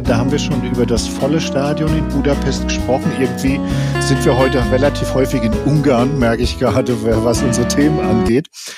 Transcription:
0.04 0.92 A1 medium
0.04 0.94 A2 soft
0.04 0.47 F#3 medium
0.04 0.47 B3 medium
0.04 0.48 C#4 medium
0.04 0.30 C#4 medium
0.04 kick soft
0.04 closed hi-hat soft
0.28 1.00 B3 medium
0.28 closed hi-hat soft
0.51 1.16 F#3 soft
0.51 1.16 B3 soft
0.51 1.16 C#4 medium
0.51 cross-stick soft
0.51 closed hi-hat soft
0.74 closed hi-hat soft
0.96 1.83 E2 medium
0.96 1.85 E3 medium
0.96 1.45 C#4 medium
0.96 kick medium
0.96 closed hi-hat soft
1.19 1.84 F#3 medium
1.19 1.84 B3 medium
1.19 cross-stick medium
1.19 closed hi-hat soft
1.42 1.88 D4 medium
1.42 closed hi-hat soft
1.65 closed hi-hat soft
1.87 2.75 B1 medium
1.87 2.77 B2 medium
1.87 2.17 F#3 medium
1.87 2.17 A3 soft
1.87 2.15 D#4 medium
1.87 2.18 D#4 medium
1.87 kick soft
1.87 cross-stick medium
1.87 closed hi-hat medium
2.10 2.35 B3 medium
2.10 closed hi-hat soft
2.32 2.78 F#3 soft
2.32 2.79 A3 soft
2.32 2.60 B3 medium
2.32 2.79 D#4 medium
2.32 cross-stick soft
2.32 closed hi-hat soft
2.55 3.03 D#4 medium
2.55 kick soft
2.55 closed hi-hat soft
2.78 3.66 F#2 medium
2.78 3.68 F#2 medium
2.78 kick medium
2.78 closed hi-hat medium
3.01 3.67 F#3 medium
3.01 3.67 A3 medium
3.01 3.46 B3 medium
3.01 3.67 D#4 medium
3.01 closed hi-hat soft
3.24 cross-stick medium
3.24 closed hi-hat soft
3.47 3.91 C#4 medium
3.47 kick medium
3.47 closed hi-hat soft
3.69 4.57 C#2 loud
3.69 4.59 C#3 medium
3.69 4.12 F3 medium
3.69 4.12 B3 medium
3.69 4.12 D4 medium
3.69 kick soft
3.69 closed hi-hat soft
3.93 4.36 F4 loud
3.93 closed hi-hat soft
4.15 4.80 F3 soft
4.15 4.81 B3 medium
4.15 4.81 D4 soft
4.15 cross-stick medium
4.15 closed hi-hat soft
4.38 4.87 F4 medium
4.38 closed hi-hat soft
4.61 5.48 G#1 medium
4.61 5.50 G#2 medium
4.61 kick medium
4.61 closed hi-hat medium
4.84 5.49 F3 medium
4.84 5.49 B3 medium
4.84 5.50 D4 medium
4.84 5.31 D4 medium
4.84 cross-stick medium
4.84 closed hi-hat soft
5.07 closed hi-hat soft
5.30 5.52 D4 medium
5.30 closed hi-hat soft
5.52 6.39 A1 medium
5.52 6.41 A3 medium
5.52 5.81 C#4 soft
5.52 5.78 C#4 medium
5.52 5.82 G#4 medium
5.52 5.82 B4 medium
5.52 kick medium
5.52 cross-stick soft
5.52 closed hi-hat soft
5.75 6.22 B3 medium
5.75 closed hi-hat soft
5.98 6.43 C#4 soft
5.98 6.43 G#4 medium
5.98 6.44 B4 soft
5.98 cross-stick soft
5.98 closed hi-hat soft
6.21 kick soft
6.21 closed hi-hat soft
6.43 7.31 E2 medium
6.43 7.33 E3 medium
6.43 kick medium
6.43 closed hi-hat medium
6.66 7.31 C#4 medium
6.66 7.31 G#4 medium
6.66 7.31 B4 medium
6.66 closed hi-hat soft
6.89 cross-stick soft
6.89 closed hi-hat soft
7.12 7.39 E4 medium
7.12 kick medium
7.12 closed hi-hat soft
7.34 8.22 D2 medium
7.34 8.24 D3 medium
7.34 7.80 F#3 medium
7.34 7.84 D4 medium
7.34 8.29 E4 medium
7.34 7.81 E4 medium
7.34 8.29 C#5 medium
7.34 8.29 F#5 medium
7.34 kick medium
7.34 crash medium
7.58 closed hi-hat soft
7.81 8.29 F#4 medium
7.81 cross-stick medium
7.81 closed hi-hat soft
8.03 8.29 F#3 medium
8.03 8.29 C#4 medium
8.03 8.29 E4 medium
8.03 kick soft
8.03 closed hi-hat soft

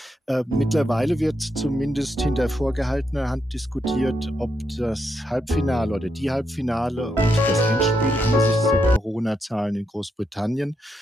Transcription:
0.51 2.15 A1 medium
0.51 1.54 A3 medium
0.51 1.54 C#4 soft
0.51 1.54 E4 medium
1.56 2.18 A3 soft
1.56 2.18 C#4 soft
1.56 2.18 E4 medium
2.17 3.82 B1 medium
2.17 3.81 B3 medium
2.17 3.81 D4 medium
2.17 3.81 F#4 medium
3.84 5.48 D2 medium
3.84 5.47 A3 medium
3.84 5.48 D4 medium
3.84 5.48 F#4 medium
5.49 7.14 E2 medium
5.49 6.93 B3 medium
5.49 6.93 E4 medium
5.49 6.93 G#4 medium
6.97 7.18 B3 soft
6.97 7.16 E4 soft
6.97 7.18 G#4 soft
7.17 7.41 A1 medium
7.17 7.36 C#4 medium
7.17 7.36 E4 medium
7.17 7.36 A4 medium
7.17 7.38 E5 medium
7.17 long guiro medium
7.37 7.59 C#5 medium
7.48 7.72 A1 medium
7.48 7.67 C#4 medium
7.48 7.67 E4 medium
7.48 7.67 A4 medium
7.58 7.78 B4 medium
7.58 short guiro medium
7.79 8.11 A1 medium
7.79 7.93 C#4 medium
7.79 7.93 E4 medium
7.79 7.87 A4 medium
7.79 7.93 A4 medium
7.79 short guiro medium
7.88 7.93 A4 medium
7.94 8.01 A4 medium
8.00 8.19 C#4 medium
8.00 8.19 E4 medium
8.00 8.19 A4 medium
8.00 8.08 A4 medium
8.00 long guiro medium
8.09 8.17 A4 medium
8.19 8.61 A1 medium
8.19 8.26 A4 medium
8.19 short guiro medium
8.32 8.50 C#4 medium
8.32 8.51 E4 medium
8.32 8.51 A4 medium
8.32 8.64 C#5 medium
8.42 short guiro medium
8.63 8.75 C#4 medium
8.63 8.75 E4 medium
8.63 8.76 A4 medium
8.63 8.85 C#5 medium
8.73 8.81 F#2 medium
8.83 8.96 B1 medium
8.83 8.96 D4 medium
8.83 8.96 F#4 medium
8.83 8.96 B4 medium
8.83 8.95 B4 medium
8.83 long guiro medium

